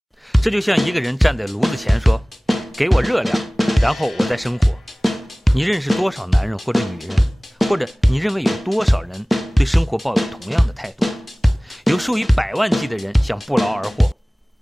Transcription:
0.34 kick, closed hi-hat
0.61 closed hi-hat
0.77 snare, closed hi-hat
1.04 closed hi-hat
1.21 kick, closed hi-hat
1.47 closed hi-hat
1.63 snare, closed hi-hat
1.89 kick, snare, closed hi-hat
2.06 kick, closed hi-hat
2.32 closed hi-hat
2.49 snare, closed hi-hat
2.74 closed hi-hat
2.91 kick, snare
3.04 snare
3.25 snare
3.34 snare
3.59 snare
3.68 snare
3.77 kick, crash
4.03 closed hi-hat
4.19 snare, closed hi-hat
4.45 closed hi-hat
4.62 kick, closed hi-hat
4.88 closed hi-hat
5.04 snare, closed hi-hat
5.30 closed hi-hat
5.47 kick, closed hi-hat
5.73 closed hi-hat
5.89 snare, closed hi-hat
6.16 closed hi-hat
6.32 kick, closed hi-hat
6.59 closed hi-hat
6.74 snare, closed hi-hat
7.01 closed hi-hat
7.09 snare
7.18 kick, closed hi-hat
7.43 closed hi-hat
7.61 snare, closed hi-hat
7.87 closed hi-hat
8.04 kick, closed hi-hat
8.29 closed hi-hat
8.46 snare, closed hi-hat
8.72 closed hi-hat
8.80 snare
8.88 kick, closed hi-hat
9.14 closed hi-hat
9.31 snare, closed hi-hat
9.57 kick, closed hi-hat
9.74 kick, closed hi-hat
9.99 closed hi-hat
10.16 snare, closed hi-hat
10.42 closed hi-hat
10.50 snare
10.58 kick, closed hi-hat
10.84 closed hi-hat
11.01 snare, closed hi-hat
11.28 closed hi-hat
11.44 kick, closed hi-hat
11.70 closed hi-hat
11.87 snare, closed hi-hat
12.13 closed hi-hat
12.21 snare
12.29 kick, closed hi-hat
12.55 closed hi-hat
12.72 snare, closed hi-hat
12.99 closed hi-hat
13.15 kick, closed hi-hat
13.41 closed hi-hat
13.57 snare, closed hi-hat
13.83 snare, closed hi-hat
14.00 kick, closed hi-hat

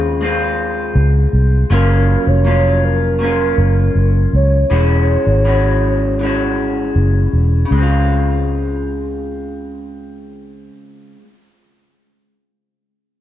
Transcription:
Already playing: D#2 C#3 G#3 C4 F4
0.21 G#3 C4 F4
0.95 C#2
1.33 C2
1.70 F#1 F#3 A#3 C#4 F4 A#4
2.27 F1 C#5
2.44 F#3 A#3 C#4 F4
2.85 A#4
3.19 F#3 A#3
3.23 C#4 F4
3.58 F#1
3.95 F#1
4.33 C#2 C#5
4.70 E1 E3 G#3 C#4 F#4
5.27 G#1
5.44 E3 G#3 C#4 F#4
6.19 E3 G#3
6.23 C#4 F#4
6.96 F#1
7.33 E1
7.65 C#3
7.71 C#2 G#3
7.78 C4
7.82 F4

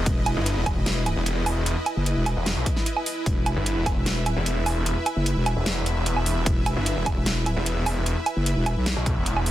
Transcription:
Already playing: E4 B4 D#5
0.06 E1, kick, closed hi-hat
0.26 closed hi-hat, low woodblock
0.37 G1
0.46 closed hi-hat
0.57 E1
0.66 kick, closed hi-hat, low woodblock
0.77 E1
0.86 snare, closed hi-hat
1.06 closed hi-hat, low woodblock
1.17 E1
1.26 closed hi-hat
1.46 open hi-hat, low woodblock
1.57 E1
1.66 closed hi-hat
1.86 closed hi-hat, low woodblock
1.97 F#1
2.06 closed hi-hat
2.16 E1
2.26 closed hi-hat, low woodblock
2.37 E1
2.46 snare, closed hi-hat
2.57 B1
2.66 kick, closed hi-hat
2.76 snare
2.86 closed hi-hat
2.97 low woodblock
3.06 open hi-hat
3.26 E1 E5, kick, closed hi-hat
3.46 closed hi-hat, low woodblock
3.57 G1
3.66 closed hi-hat
3.77 E1
3.86 kick, closed hi-hat, low woodblock
3.96 E1
4.06 snare, closed hi-hat
4.26 closed hi-hat, low woodblock
4.37 E1
4.46 closed hi-hat
4.66 open hi-hat, low woodblock
4.77 E1
4.86 closed hi-hat
5.06 closed hi-hat, low woodblock
5.16 F#1
5.26 closed hi-hat
5.37 E1
5.46 closed hi-hat, low woodblock
5.57 E1
5.66 snare, closed hi-hat
5.86 closed hi-hat
5.97 E1
6.06 closed hi-hat
6.16 low woodblock
6.26 open hi-hat
6.46 E1, kick, closed hi-hat
6.66 closed hi-hat, low woodblock
6.77 G1
6.86 closed hi-hat
6.97 E1
7.06 kick, closed hi-hat, low woodblock
7.16 E1
7.26 snare, closed hi-hat
7.46 closed hi-hat, low woodblock
7.57 E1
7.66 closed hi-hat
7.86 open hi-hat, low woodblock
7.97 E1
8.06 closed hi-hat
8.26 closed hi-hat, low woodblock
8.36 F#1
8.46 closed hi-hat
8.56 E1
8.66 closed hi-hat, low woodblock
8.76 B1
8.86 snare, closed hi-hat
8.97 B1
9.06 kick, closed hi-hat
9.17 E1
9.26 closed hi-hat
9.37 low woodblock
9.46 open hi-hat

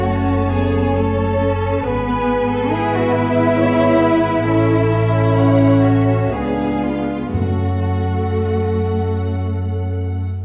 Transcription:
Already playing: F#1 F#2 A3 C#4 F#4 A4
0.04 C#4 C#5 A5
0.49 B3 G#4
0.94 A3 C#4 A4 A5
1.39 C#4
1.82 G#1 B3 G#4 B4 G#5
2.51 A4
2.70 B3 E4 G#4 B4 E5
2.94 F#4
3.13 E4
3.59 B3 C#5
4.03 B4
4.46 A1 C#4 E4 A4 E5
4.90 C#4
5.35 C#4 C#5 F#5
5.82 F#4 E5
6.30 C#2 B3 D4 G#4 B4 F5
6.83 F4
7.33 F#2 A3 C#4 F#4 A4 F#5

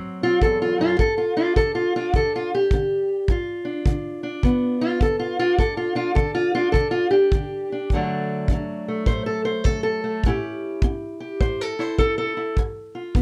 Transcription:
Already playing: A2 F#3 C4
0.23 C4 F4
0.42 E2 A4, kick
0.62 F4
0.79 F#2 F4
0.99 G2 A4, kick
1.18 F4
1.36 D4 F4
1.56 D3 A4, kick
1.75 F4
1.96 D4 F4
2.14 D3 A4, kick
2.36 F4
2.55 G4
2.71 D3, kick
3.28 G2 F4, kick
3.65 D4
3.86 D3, kick
4.23 D4
4.43 D3 B3, kick
4.81 F4
5.01 D3 A4, kick
5.19 F4
5.39 D4 F4
5.59 G2 A4, kick
5.77 F4
5.95 D4 F4
6.15 D3 A4, kick
6.35 F4
6.55 D4 F4
6.72 D3 A4, kick
6.91 F4
7.11 D4 G4
7.32 D3, kick
7.72 D4
7.90 D2 D3, kick
7.95 F#3 A3 D4
8.48 D3, kick
8.52 F#3
8.88 A3
9.06 A2 C5, kick
9.26 A4
9.45 C5
9.64 D3 A4, kick
9.83 A4
10.04 A3
10.24 A2 C#4, kick
10.28 E4 G4
10.82 C#4, kick
11.20 G4
11.41 A2 C5, kick
11.61 A4
11.79 E4 C5
11.98 C#4 A4, kick
12.18 A4
12.37 E4
12.57 G2, kick
12.95 F4
13.15 D3 B3, kick

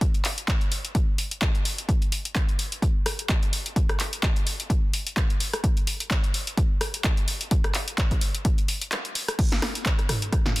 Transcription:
0.01 kick, closed hi-hat
0.14 closed hi-hat
0.25 clap, open hi-hat
0.38 closed hi-hat
0.48 kick, clap, closed hi-hat
0.61 closed hi-hat
0.72 open hi-hat
0.85 closed hi-hat
0.95 kick, closed hi-hat
1.18 open hi-hat
1.31 closed hi-hat
1.42 kick, clap, closed hi-hat
1.55 closed hi-hat
1.65 open hi-hat
1.78 closed hi-hat
1.89 kick, closed hi-hat
2.02 closed hi-hat
2.12 open hi-hat
2.25 closed hi-hat
2.35 kick, clap, closed hi-hat
2.49 closed hi-hat
2.59 open hi-hat
2.72 closed hi-hat
2.82 kick, closed hi-hat
3.06 cross-stick, open hi-hat
3.19 closed hi-hat
3.29 kick, clap, closed hi-hat
3.43 closed hi-hat
3.53 open hi-hat
3.66 closed hi-hat
3.76 kick, closed hi-hat
3.89 cross-stick, closed hi-hat
4.00 clap, open hi-hat
4.13 closed hi-hat
4.23 kick, clap, closed hi-hat
4.36 closed hi-hat
4.47 open hi-hat
4.60 closed hi-hat
4.70 kick, closed hi-hat
4.94 open hi-hat
5.07 closed hi-hat
5.17 kick, clap, closed hi-hat
5.30 closed hi-hat
5.40 open hi-hat
5.54 cross-stick, closed hi-hat
5.64 kick, closed hi-hat
5.77 closed hi-hat
5.87 open hi-hat
6.00 closed hi-hat
6.11 kick, clap, closed hi-hat
6.24 closed hi-hat
6.34 open hi-hat
6.47 closed hi-hat
6.57 kick, closed hi-hat
6.81 cross-stick, open hi-hat
6.94 closed hi-hat
7.04 kick, clap, closed hi-hat
7.17 closed hi-hat
7.28 open hi-hat
7.41 closed hi-hat
7.51 kick, closed hi-hat
7.64 cross-stick, closed hi-hat
7.75 clap, open hi-hat
7.88 closed hi-hat
7.98 kick, clap, closed hi-hat
8.11 kick, closed hi-hat
8.21 open hi-hat
8.35 closed hi-hat
8.45 kick, closed hi-hat
8.58 closed hi-hat
8.68 open hi-hat
8.81 closed hi-hat
8.92 clap, closed hi-hat
9.05 closed hi-hat
9.15 open hi-hat
9.28 cross-stick, closed hi-hat
9.39 kick, closed hi-hat, crash
9.52 snare, closed hi-hat
9.62 cross-stick, snare, open hi-hat
9.75 closed hi-hat
9.86 kick, clap, closed hi-hat
9.99 cross-stick, closed hi-hat
10.09 cross-stick, mid tom, open hi-hat
10.22 closed hi-hat
10.32 kick, cross-stick, closed hi-hat
10.46 snare, mid tom
10.56 open hi-hat

